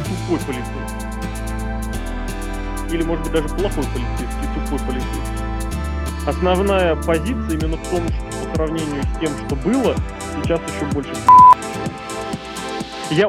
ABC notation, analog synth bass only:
X:1
M:4/4
L:1/16
Q:1/4=127
K:Am
V:1 name="Analog synth bass" clef=bass
A,,,16 | E,,,16 | A,,,16 | D,,16 |
z3 A,,,3 A,,,4 A,,,3 A,,,3 | z3 E,,,3 E,,,4 E,,,3 E,,,3 | A,,,3 A,,,3 A,,,4 A,,,3 A,,3 |]